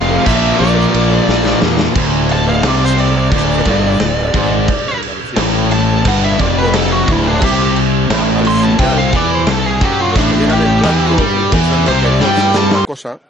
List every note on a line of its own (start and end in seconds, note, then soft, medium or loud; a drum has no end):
0.00 0.17 F1 medium
0.00 0.24 F2 medium
0.00 0.25 C3 loud
0.00 0.25 F3 loud
0.00 0.24 F5 medium
0.25 0.51 A#1 medium
0.25 1.94 A#2 medium
0.25 1.94 F3 medium
0.25 1.95 A#3 loud
0.25 0.58 E5 medium
0.25 kick loud
0.25 crash medium
0.60 0.85 A#1 loud
0.60 1.58 D5 medium
0.94 1.19 A#1 medium
0.94 ride medium
1.28 1.53 A#1 medium
1.28 snare medium
1.45 snare medium
1.62 1.87 E2 medium
1.62 snare loud
1.79 snare loud
1.95 2.60 D1 loud
1.95 2.63 D2 loud
1.95 kick loud
1.95 crash medium
2.29 2.48 A5 medium
2.29 crash medium
2.49 2.65 F5 medium
2.63 3.28 C2 loud
2.63 3.31 C3 medium
2.63 snare loud
2.63 crash medium
2.68 2.83 D5 medium
2.85 3.00 C5 medium
2.98 5.00 D5 loud
2.98 crash medium
3.31 3.64 D1 loud
3.31 3.65 D2 loud
3.31 kick loud
3.31 crash medium
3.65 3.98 G1 medium
3.65 4.00 G2 loud
3.65 kick loud
3.65 crash medium
4.00 4.32 D1 medium
4.00 4.28 D2 medium
4.00 snare loud
4.00 crash medium
4.34 4.67 G#1 loud
4.34 4.68 G#2 loud
4.34 kick loud
4.34 crash medium
4.68 kick loud
4.68 crash medium
5.02 crash medium
5.36 6.02 A1 loud
5.36 6.04 A2 loud
5.36 snare loud
5.36 crash medium
5.71 6.05 A5 loud
5.71 crash medium
6.05 6.38 G1 medium
6.05 6.38 G2 loud
6.05 6.24 F#5 medium
6.05 kick loud
6.05 crash medium
6.24 6.39 E5 medium
6.39 7.05 F1 loud
6.39 7.07 F2 loud
6.39 6.56 D5 medium
6.39 kick loud
6.39 crash medium
6.58 6.74 B4 medium
6.74 6.92 A4 medium
6.74 snare loud
6.74 crash medium
6.92 7.11 F#4 medium
7.08 7.40 D1 loud
7.08 7.41 D2 loud
7.08 7.27 E4 medium
7.08 kick loud
7.08 crash medium
7.28 7.43 D4 medium
7.42 8.07 C2 loud
7.42 8.10 C3 loud
7.42 7.77 G4 loud
7.42 kick loud
7.42 crash medium
7.76 crash medium
8.10 8.75 A1 loud
8.10 8.78 A2 loud
8.10 snare loud
8.10 crash medium
8.45 8.63 C6 loud
8.45 crash medium
8.63 8.79 A5 medium
8.78 9.11 C2 loud
8.78 9.12 C3 loud
8.78 8.96 G5 medium
8.78 kick loud
8.78 crash medium
8.98 9.14 F5 medium
9.13 9.45 E2 loud
9.13 9.47 E3 loud
9.13 kick loud
9.13 crash medium
9.17 9.34 D5 medium
9.34 9.49 C5 medium
9.47 9.79 C2 medium
9.47 9.75 C3 medium
9.47 snare loud
9.47 crash medium
9.51 9.66 A4 medium
9.66 9.82 G#4 medium
9.81 10.14 F#2 loud
9.81 10.15 F#3 loud
9.81 kick loud
9.81 crash medium
9.85 10.00 G4 loud
10.00 10.17 F4 medium
10.15 10.81 A1 medium
10.15 10.84 A2 loud
10.15 10.51 D4 medium
10.15 kick loud
10.15 crash medium
10.49 11.18 G4 loud
10.49 crash medium
10.83 11.16 E2 loud
10.83 11.18 E3 loud
10.83 snare loud
10.83 crash medium
11.17 11.51 G2 medium
11.17 11.52 G3 loud
11.17 kick loud
11.17 crash medium
11.52 11.85 E2 loud
11.52 11.86 E3 loud
11.52 kick loud
11.52 crash medium
11.86 12.20 C2 loud
11.86 12.20 C3 loud
11.86 12.05 C5 loud
11.86 crash medium
12.05 12.21 D5 medium
12.20 12.85 G2 medium
12.20 12.85 G3 loud
12.20 12.55 G5 medium
12.20 snare medium
12.37 snare medium
12.54 12.73 A5 medium
12.54 snare loud
12.71 12.85 C6 medium
12.71 snare loud